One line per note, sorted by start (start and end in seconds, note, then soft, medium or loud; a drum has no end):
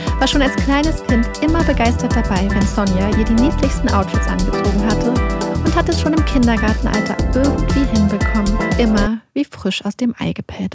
0.00 6.89 G3 medium
0.00 6.89 D4 medium
0.00 6.89 B4 medium
0.00 9.07 E5 medium
0.06 0.26 E4 medium
0.06 0.26 G4 medium
0.06 0.27 B4 medium
0.06 kick loud
0.06 closed hi-hat medium
0.06 shaker soft
0.21 closed hi-hat soft
0.21 shaker soft
0.33 0.44 E1 medium
0.33 open hi-hat loud
0.33 shaker medium
0.45 0.64 E4 medium
0.45 0.65 G4 medium
0.45 0.65 D5 loud
0.45 closed hi-hat soft
0.45 high conga medium
0.45 shaker soft
0.58 kick loud
0.58 snare loud
0.58 closed hi-hat medium
0.58 shaker soft
0.72 closed hi-hat soft
0.72 shaker soft
0.83 0.95 E1 loud
0.83 muted clean electric guitar stroke soft
0.83 open hi-hat loud
0.83 shaker medium
0.97 closed hi-hat soft
0.97 shaker soft
1.08 1.34 E4 loud
1.08 1.34 G4 medium
1.08 1.35 D5 loud
1.08 kick loud
1.08 closed hi-hat medium
1.08 high conga medium
1.08 shaker soft
1.23 closed hi-hat soft
1.23 shaker soft
1.35 open hi-hat loud
1.35 shaker medium
1.48 1.82 E1 medium
1.48 snare soft
1.48 closed hi-hat soft
1.48 shaker soft
1.59 1.73 E4 medium
1.59 1.73 G4 medium
1.59 1.74 D5 medium
1.59 kick loud
1.59 snare loud
1.59 closed hi-hat medium
1.59 shaker soft
1.73 closed hi-hat soft
1.73 low conga medium
1.84 1.96 E2 loud
1.84 muted clean electric guitar stroke soft
1.84 open hi-hat loud
1.84 high conga medium
1.84 shaker medium
1.99 closed hi-hat soft
1.99 low conga loud
1.99 shaker soft
2.10 2.30 E4 medium
2.10 2.30 G4 medium
2.10 2.31 D5 medium
2.10 kick loud
2.10 closed hi-hat medium
2.10 shaker soft
2.24 2.34 D1 medium
2.24 closed hi-hat soft
2.24 shaker soft
2.36 kick medium
2.36 open hi-hat loud
2.36 low conga medium
2.36 shaker medium
2.49 2.59 B1 medium
2.49 2.68 E4 medium
2.49 2.68 G4 medium
2.49 2.69 D5 medium
2.49 closed hi-hat soft
2.49 high conga loud
2.49 shaker soft
2.61 2.73 G1 medium
2.61 kick loud
2.61 snare loud
2.61 closed hi-hat medium
2.61 shaker soft
2.75 closed hi-hat soft
2.75 shaker soft
2.86 3.08 E1 medium
2.86 muted clean electric guitar stroke soft
2.86 open hi-hat loud
2.86 shaker medium
3.01 closed hi-hat soft
3.01 shaker soft
3.11 3.48 E1 loud
3.11 3.28 E3 medium
3.11 3.28 G3 medium
3.11 3.29 B3 medium
3.11 3.29 D4 medium
3.11 3.37 E4 medium
3.11 3.38 G4 loud
3.11 3.38 A4 loud
3.11 kick loud
3.11 closed hi-hat medium
3.11 high conga medium
3.11 shaker soft
3.26 closed hi-hat soft
3.26 shaker soft
3.37 3.48 E3 medium
3.37 3.48 G3 medium
3.37 3.48 B3 medium
3.37 3.48 D4 loud
3.37 open hi-hat loud
3.37 shaker medium
3.51 3.85 E1 medium
3.51 closed hi-hat soft
3.51 shaker soft
3.62 3.76 E4 medium
3.62 3.77 G4 medium
3.62 3.77 D5 medium
3.62 kick loud
3.62 snare loud
3.62 closed hi-hat medium
3.62 shaker soft
3.76 closed hi-hat soft
3.76 low conga medium
3.88 4.00 E2 medium
3.88 muted clean electric guitar stroke soft
3.88 open hi-hat loud
3.88 high conga medium
3.88 shaker medium
4.02 closed hi-hat soft
4.02 low conga medium
4.02 shaker soft
4.13 4.33 E4 medium
4.13 4.34 G4 medium
4.13 4.34 D5 loud
4.13 kick loud
4.13 closed hi-hat medium
4.13 shaker soft
4.28 closed hi-hat soft
4.28 shaker soft
4.39 4.51 E1 medium
4.39 open hi-hat loud
4.39 shaker medium
4.52 4.75 E3 medium
4.52 4.75 G3 medium
4.52 4.75 B3 medium
4.52 4.71 E4 medium
4.52 4.75 G4 loud
4.52 4.72 G4 medium
4.52 4.72 D5 medium
4.52 closed hi-hat soft
4.52 high conga medium
4.52 shaker soft
4.64 kick loud
4.64 snare loud
4.64 closed hi-hat medium
4.64 shaker soft
4.78 5.13 E3 medium
4.78 5.13 G3 medium
4.78 5.13 B3 medium
4.78 5.13 D4 medium
4.78 closed hi-hat soft
4.78 shaker soft
4.90 5.02 E1 medium
4.90 muted clean electric guitar stroke soft
4.90 open hi-hat loud
4.90 shaker medium
5.04 closed hi-hat soft
5.04 shaker soft
5.15 5.38 E3 medium
5.15 5.38 G3 medium
5.15 5.38 B3 medium
5.15 5.41 E4 loud
5.15 5.39 E4 medium
5.15 5.41 G4 loud
5.15 5.41 D5 loud
5.15 kick loud
5.15 closed hi-hat medium
5.15 high conga medium
5.15 shaker soft
5.30 closed hi-hat soft
5.30 shaker soft
5.41 5.51 E3 medium
5.41 5.52 G3 medium
5.41 5.52 B3 medium
5.41 5.52 D4 medium
5.41 cross-stick medium
5.41 open hi-hat loud
5.41 shaker medium
5.55 5.89 E1 medium
5.55 snare soft
5.55 closed hi-hat soft
5.55 shaker soft
5.66 5.80 E4 medium
5.66 5.80 G4 medium
5.66 5.81 D5 medium
5.66 kick loud
5.66 snare loud
5.66 closed hi-hat medium
5.66 shaker soft
5.79 closed hi-hat soft
5.79 low conga medium
5.92 6.03 E2 loud
5.92 muted clean electric guitar stroke soft
5.92 open hi-hat loud
5.92 high conga medium
5.92 shaker medium
6.05 closed hi-hat soft
6.05 low conga medium
6.05 shaker soft
6.16 6.36 E4 medium
6.16 6.37 G4 medium
6.16 6.37 D5 medium
6.16 kick loud
6.16 closed hi-hat medium
6.16 shaker soft
6.31 6.41 D1 medium
6.31 closed hi-hat soft
6.31 shaker soft
6.43 kick medium
6.43 open hi-hat loud
6.43 low conga medium
6.43 shaker medium
6.56 6.67 B1 medium
6.56 6.75 E4 medium
6.56 6.75 G4 medium
6.56 6.75 D5 loud
6.56 closed hi-hat soft
6.56 high conga medium
6.56 shaker soft
6.68 kick loud
6.68 snare loud
6.68 closed hi-hat medium
6.68 shaker soft
6.82 6.92 G1 medium
6.82 closed hi-hat soft
6.82 shaker soft
6.93 7.04 E3 medium
6.93 7.04 G3 medium
6.93 7.04 A3 medium
6.93 9.07 A3 medium
6.93 7.04 C4 medium
6.93 7.55 F4 medium
6.93 9.07 F4 medium
6.93 7.55 A4 medium
6.93 9.07 C5 medium
6.93 7.56 E5 medium
6.93 open hi-hat loud
6.93 shaker medium
7.07 closed hi-hat soft
7.07 shaker soft
7.18 7.55 E1 loud
7.18 7.35 E3 medium
7.18 7.35 G3 medium
7.18 7.35 A3 medium
7.18 7.36 C4 medium
7.18 kick loud
7.18 closed hi-hat medium
7.18 high conga medium
7.18 shaker soft
7.33 closed hi-hat soft
7.33 shaker soft
7.44 7.55 E3 medium
7.44 7.55 G3 medium
7.44 7.55 A3 medium
7.44 7.55 C4 loud
7.44 open hi-hat loud
7.44 shaker medium
7.58 7.92 E1 medium
7.58 closed hi-hat soft
7.58 shaker soft
7.69 7.83 F4 medium
7.69 7.83 A4 medium
7.69 7.84 E5 medium
7.69 kick loud
7.69 snare loud
7.69 closed hi-hat medium
7.69 shaker soft
7.84 closed hi-hat soft
7.84 low conga medium
7.94 8.07 E2 loud
7.94 muted clean electric guitar stroke soft
7.94 open hi-hat loud
7.94 high conga medium
7.94 shaker medium
8.08 closed hi-hat soft
8.08 low conga medium
8.08 shaker soft
8.20 8.40 F4 medium
8.20 8.40 A4 medium
8.20 8.40 E5 medium
8.20 kick loud
8.20 closed hi-hat medium
8.20 shaker soft
8.35 closed hi-hat soft
8.35 shaker soft
8.46 8.58 E1 medium
8.46 open hi-hat loud
8.46 shaker medium
8.59 8.82 E3 medium
8.59 8.82 G3 medium
8.59 8.82 A3 medium
8.59 8.82 E4 loud
8.59 8.78 F4 medium
8.59 8.78 A4 medium
8.59 8.79 E5 loud
8.59 closed hi-hat soft
8.59 high conga medium
8.59 shaker soft
8.71 kick loud
8.71 snare loud
8.71 closed hi-hat medium
8.71 shaker soft
8.85 9.07 G3 medium
8.85 9.07 A3 medium
8.85 9.07 C4 medium
8.85 closed hi-hat soft
8.85 shaker soft
8.96 9.07 E1 loud
8.96 muted clean electric guitar stroke soft
8.96 open hi-hat loud
8.96 shaker medium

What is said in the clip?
war schon als kleines Kind immer begeistert dabei, wenn Sonja ihr die niedlichsten Outfits angezogen hatte und hat es schon im Kindergartenalter irgendwie hinbekommen, immer wie frisch aus dem Ei gepellt